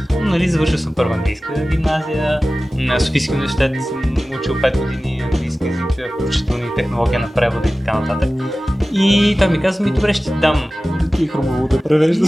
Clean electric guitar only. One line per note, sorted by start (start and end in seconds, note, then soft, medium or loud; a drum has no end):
0.10 0.31 D#4 medium
0.10 0.27 F4 medium
0.10 0.26 A#4 loud
0.27 muted clean electric guitar stroke soft
0.39 muted clean electric guitar stroke soft
0.55 0.66 D#4 medium
0.55 0.66 F4 medium
0.55 0.67 A#4 medium
0.67 muted clean electric guitar stroke soft
0.84 muted clean electric guitar stroke soft
0.97 1.14 D#4 medium
0.97 1.13 F4 loud
0.97 1.12 A#4 medium
1.13 1.26 D#4 medium
1.13 1.27 F4 medium
1.13 1.27 A#4 medium
1.27 muted clean electric guitar stroke soft
1.42 1.54 D#4 medium
1.42 1.55 F4 medium
1.42 1.56 A#4 medium
1.55 1.72 D#4 medium
1.55 1.72 F4 medium
1.55 1.71 A#4 soft
1.72 muted clean electric guitar stroke soft
1.84 muted clean electric guitar stroke soft
2.00 2.11 D#4 medium
2.00 2.12 F4 medium
2.00 2.13 A#4 medium
2.13 2.30 D#4 medium
2.13 2.29 F4 medium
2.13 2.28 A#4 medium
2.29 muted clean electric guitar stroke soft
2.41 2.63 D#4 medium
2.41 2.59 G4 medium
2.41 2.57 A#4 loud
2.59 muted clean electric guitar stroke soft
2.71 muted clean electric guitar stroke soft
2.87 3.00 D#4 medium
2.87 3.01 G4 medium
2.87 3.01 A#4 medium
3.01 muted clean electric guitar stroke soft
3.16 muted clean electric guitar stroke soft
3.28 3.45 D#4 medium
3.28 3.44 G4 loud
3.28 3.43 A#4 loud
3.44 3.55 D#4 medium
3.44 3.56 G4 medium
3.44 3.56 A#4 medium
3.56 muted clean electric guitar stroke medium
3.73 3.84 D#4 medium
3.73 3.86 G4 medium
3.73 3.87 A#4 medium
3.86 4.04 D#4 medium
3.86 4.03 G4 medium
3.86 4.02 A#4 medium
4.03 muted clean electric guitar stroke soft
4.15 muted clean electric guitar stroke soft
4.32 4.44 D#4 medium
4.32 4.45 G4 medium
4.32 4.46 A#4 medium
4.45 4.62 D#4 medium
4.45 4.62 G4 medium
4.45 4.61 A#4 medium
4.62 muted clean electric guitar stroke soft
4.73 4.95 D#4 medium
4.73 4.90 G4 loud
4.73 4.89 A#4 loud
4.90 muted clean electric guitar stroke medium
5.04 muted clean electric guitar stroke soft
5.19 5.30 D#4 medium
5.19 5.31 G4 medium
5.19 5.31 A#4 medium
5.31 muted clean electric guitar stroke soft
5.47 muted clean electric guitar stroke soft
5.60 5.76 D#4 loud
5.60 5.76 G4 loud
5.60 5.75 A#4 loud
5.76 5.87 D#4 soft
5.76 5.88 G4 medium
5.76 5.89 A#4 medium
5.89 muted clean electric guitar stroke soft
6.05 6.17 D#4 soft
6.05 6.17 G4 medium
6.05 6.18 A#4 medium
6.18 6.40 D#4 medium
6.18 6.34 G4 medium
6.18 6.33 A#4 loud
6.34 muted clean electric guitar stroke soft
6.46 muted clean electric guitar stroke soft
6.62 6.75 D#4 medium
6.62 6.77 G4 medium
6.62 6.77 A#4 medium
6.76 6.94 D#4 medium
6.76 6.93 G#4 medium
6.76 6.92 C5 medium
6.93 muted clean electric guitar stroke soft
7.05 7.27 D#4 medium
7.05 7.22 G#4 medium
7.05 7.21 C5 medium
7.23 muted clean electric guitar stroke medium
7.35 muted clean electric guitar stroke soft
7.51 7.62 D#4 medium
7.51 7.63 G#4 medium
7.51 7.63 C5 medium
7.64 muted clean electric guitar stroke soft
7.81 muted clean electric guitar stroke soft
7.94 8.10 D#4 loud
7.94 8.09 G#4 medium
7.94 8.08 C5 loud
8.09 8.21 D#4 medium
8.09 8.21 G#4 medium
8.09 8.22 C5 medium
8.22 muted clean electric guitar stroke soft
8.39 8.50 D#4 medium
8.39 8.51 G#4 medium
8.39 8.52 C5 medium
8.51 8.69 D#4 medium
8.51 8.69 G#4 medium
8.51 8.67 C5 medium
8.68 muted clean electric guitar stroke soft
8.80 muted clean electric guitar stroke soft
8.96 9.08 D#4 medium
8.96 9.09 G#4 medium
8.96 9.09 C5 loud
9.09 9.27 D#4 medium
9.09 9.26 G#4 medium
9.09 9.24 C5 medium
9.26 muted clean electric guitar stroke medium
9.38 9.60 D#4 medium
9.38 9.54 G#4 medium
9.38 9.53 C5 medium
9.54 muted clean electric guitar stroke medium
9.68 muted clean electric guitar stroke soft
9.83 9.95 D#4 medium
9.83 9.96 G#4 medium
9.83 9.97 C5 medium
9.96 muted clean electric guitar stroke soft
10.13 muted clean electric guitar stroke soft
10.25 10.42 D#4 medium
10.25 10.41 G#4 medium
10.25 10.40 C5 medium
10.41 10.54 D#4 medium
10.41 10.54 G#4 medium
10.41 10.55 C5 medium
10.55 muted clean electric guitar stroke medium
10.71 10.82 D#4 medium
10.71 10.83 G#4 medium
10.71 10.84 C5 medium
10.83 11.01 D#4 medium
10.83 10.99 G#4 medium
10.83 10.98 C5 medium
10.99 muted clean electric guitar stroke medium
11.12 muted clean electric guitar stroke soft
11.28 11.40 D#4 medium
11.28 11.41 G#4 medium
11.28 11.42 C5 loud
11.41 11.59 D#4 medium
11.41 11.58 G#4 medium
11.41 11.56 C5 medium
11.58 muted clean electric guitar stroke medium
11.70 11.80 C#4 medium
11.70 11.80 G#4 medium
11.70 11.80 C5 medium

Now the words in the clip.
но нали, завършил съм първа английска гимназия, на Софийския университет съм учил 5 години английски язик, включително и технология на превода и така нататък. И той ми каза, ми добре, ще ти дам. Но не ти е хрумвало да превеждаш.